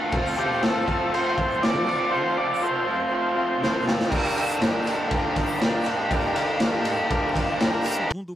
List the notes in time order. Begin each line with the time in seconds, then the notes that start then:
Already playing: D3 A3 D4 F4
0.12 F3 A3 C4 F4 A4, kick, crash
0.36 F3 A3 C4 F4 G4, crash
0.61 F3 A3 C4 F4 A4, snare, crash
0.86 F3 A3 C4 F4, kick, crash
1.11 F3 A3 C4 F4 A4 C5, crash
1.35 F3 A3 C4 F4, kick, crash
1.60 F3 A3 C4 F4 D5, snare, crash
1.64 A4
1.86 F3 A3 C4 F4, crash
2.09 F3 A3 C4 F4 A4 C5
2.37 F3 A3 C4 F4 D5
2.62 F3 A3 C4 F4 A4 C5
2.86 F3 A3 C4 F4
3.10 F3 A3 C4 F4 A4
3.15 C5
3.36 F3 A3 C4 F4
3.60 F3 A3 C4 F4 A4, snare
3.86 F3 A3 C4 F4, snare
4.00 snare
4.09 G2 D3 G3 A#3 D4 G4 A#4, kick, crash
4.35 G3 A#3 D4 G4, ride
4.60 G3 A#3 D4 G4 A#4, snare, ride
4.87 ride
5.07 G2 D3 G3 A#3 D4 G4, ride
5.11 D4 G4 A#4, kick
5.33 G3 A#3 D4 G4, kick, ride
5.58 G3 A#3 D4 G4, ride
5.62 D4 G4 A#4, snare
5.83 G3 A#3 D4 G4, ride
6.09 G2 D3 G3 A#3 D4 G4 A#4, kick, ride
6.35 G3 A#3 D4 G4, ride
6.60 G3 A#3 D4 G4 A#4, snare, ride
6.85 ride
7.08 G2 D3 G3 A#3 D4 G4 A#4, kick, ride
7.33 G3 A#3 D4 G4, kick, ride
7.39 D5
7.59 G3 A#3 D4 G4 A#4 A#5, snare, ride
7.84 G3 A#3 D4 G4, ride